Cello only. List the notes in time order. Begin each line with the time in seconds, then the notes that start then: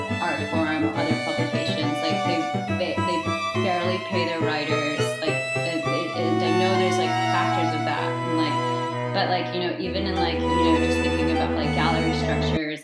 0.09 G2
0.38 G2
0.53 G2
0.82 G2
0.95 B2
1.10 B2
1.38 B2
1.53 B2
1.67 B2
1.81 B2
2.10 B2
2.25 B2
2.54 B2
2.68 G2
2.97 G2
3.25 G2
3.54 A2
3.83 A2
4.12 A2
4.41 B2
4.70 B2
4.99 B2
5.28 C3
5.56 C3
5.85 C3
6.15 A2
7.05 A#2
7.99 B2
8.92 B2
9.85 E2
11.62 D#2